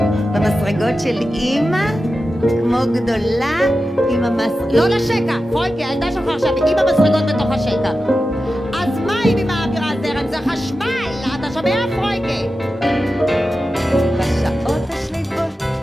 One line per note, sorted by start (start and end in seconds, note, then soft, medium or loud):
0.00 2.41 G#2 medium
0.00 0.19 A#3 soft
0.00 1.19 C5 medium
0.37 1.03 D#3 soft
0.76 1.19 F3 soft
1.19 1.87 A#3 soft
1.60 2.29 D#3 soft
2.04 2.45 A#3 soft
2.43 4.71 A#2 medium
2.43 3.22 A#4 medium
2.83 3.46 A#3 soft
3.24 3.85 A#4 medium
3.60 4.21 C#4 soft
3.60 3.99 C#5 medium
3.98 4.60 A#4 soft
3.98 4.75 C5 medium
4.36 4.98 C#4 soft
4.74 6.96 A#2 medium
4.74 5.50 A#4 medium
5.12 5.74 A#3 soft
5.52 6.12 A#4 medium
5.89 6.49 C#4 medium
6.26 6.85 A#4 medium
6.42 6.62 C5 medium
6.61 6.99 C#4 soft
6.61 6.81 D#5 medium
6.81 6.99 C#5 medium
6.98 9.20 G#2 medium
6.98 8.09 D#5 medium
7.34 7.94 A#3 soft
7.72 8.32 A#4 medium
8.08 8.70 C4 soft
8.08 9.05 C5 medium
8.47 9.09 A#4 soft
8.86 9.49 C4 soft
9.05 9.25 G#4 medium
9.25 11.60 G#2 soft
9.25 10.04 A#4 medium
9.65 10.30 A#3 soft
10.05 10.70 A#4 soft
10.45 11.09 C4 soft
10.85 11.49 A#4 soft
11.25 11.65 C4 soft
11.64 13.89 A#2 soft
11.64 12.80 C#5 medium
12.02 12.65 A#3 soft
12.42 13.04 A#4 soft
12.81 13.42 C#4 soft
12.81 13.19 F5 medium
13.19 13.79 A#4 soft
13.19 13.93 D#5 medium
13.58 14.16 C#4 soft
13.92 14.85 A#2 medium
13.92 14.85 C#5 medium
14.29 14.85 A#3 soft
14.67 14.85 A#4 soft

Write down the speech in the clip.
במסרגות של אימא? כמו גדולה עם המס... לא לשקע! פרויקי, הילדה שלך עכשיו עם המסרגות בתוך השקע. אז מה אם היא מעבירה זרם? זה חשמל! אתה שומע, פרויקי? בשעות השליפות